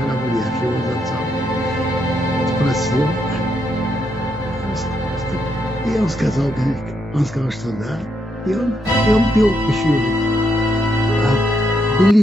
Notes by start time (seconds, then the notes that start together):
Already playing: A4
0.00 F1 A1 F2 C4 C5
4.42 F1 A1 F2 C4 A4 C5, swell
8.87 A1 A2 C4 E5 B5, impact
9.44 E4
11.09 G#4